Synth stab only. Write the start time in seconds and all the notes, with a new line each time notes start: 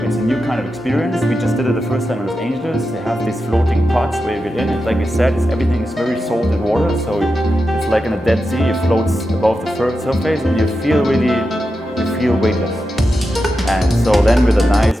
0.06 A#2 A3 C4 D4 F4
0.89 A#2 A3 C4 D4 G4
1.21 A#2 A3 C4 D4 F4
1.45 A#2 A3 C4 D4 F4
1.68 A#2 A3 C4 D4 F4
1.91 A#2 A3 C4 D4 F4
2.74 A#2 A3 C4 D4 F4
3.06 A#2 A3 C4 D4 F4
3.20 A#2 A3 C4 D4 F4
3.52 D#2 G3 A#3 D4 F4
3.75 D#2 G3 A#3 D4 F4
4.58 D#2 G3 A#3 D4 G4
4.91 D#2 G3 A#3 D4 F4
5.14 D#2 G3 A#3 D4 F4
5.37 D#2 G3 A#3 D4 F4
5.60 D#2 G3 A#3 D4 F4
6.43 D#2 G3 A#3 D4 F4
6.75 D#2 G3 A#3 D4 F4
6.89 D#2 G3 A#3 D4 F4
7.21 D#2 G3 A#3 D4 F4
7.44 D#2 G3 A#3 D4 F4
8.28 F2 G3 A3 C4 F4
8.60 F2 G3 A3 C4 E4
8.83 F2 G3 A3 C4 E4
9.06 F2 G3 A3 C4 E4
9.29 F2 G3 A3 C4 E4
10.12 F2 G3 A3 C4 E4
10.44 F2 G3 A3 C4 E4
10.58 F2 G3 A3 C4 E4
10.91 F2 G3 A3 C4 E4
11.14 F2 G3 A3 C4 E4
11.97 F2 G3 A3 C4 F4
12.29 F2 G3 A3 C4 E4
12.43 F2 G3 A3 C4 E4
12.52 F2 G3 A3 C4 E4
12.98 A3 C4 D4 F4
13.81 A3 C4 D4 F4
14.14 A3 C4 D4 F4
14.28 A3 C4 D4 F4
14.60 A3 C4 D4 F4
14.83 A3 C4 D4 F4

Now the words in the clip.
It's a new kind of experience. We just did it the first time in Los Angeles. They have these floating pods where you get in. It's like I said, it's everything is very salted water, so it's like in a dead sea. It floats above the surface, and you feel really, you feel weightless. And so then with the nice